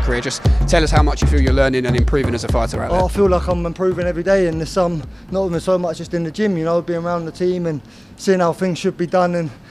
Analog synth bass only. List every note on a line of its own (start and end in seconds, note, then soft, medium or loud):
0.46 0.81 F#1 loud
0.86 0.94 F#1 medium
1.22 1.43 C#2 medium
1.47 1.59 C#2 loud
2.90 2.97 F#1 medium
3.25 3.46 C#2 medium
4.27 4.48 E1 medium
4.53 4.88 F#1 loud
4.93 5.01 F#1 medium
5.29 5.49 C#2 medium
5.54 5.66 C#2 medium
6.97 7.04 F#1 medium
7.32 7.53 C#2 medium
8.09 8.29 C#2 medium
8.34 8.45 F#1 medium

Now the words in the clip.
career. Just tell us how much you feel you're learning and improving as a fighter out there. Oh, I feel like I'm improving every day, and there's some not even so much just in the gym. You know, being around the team and seeing how things should be done, and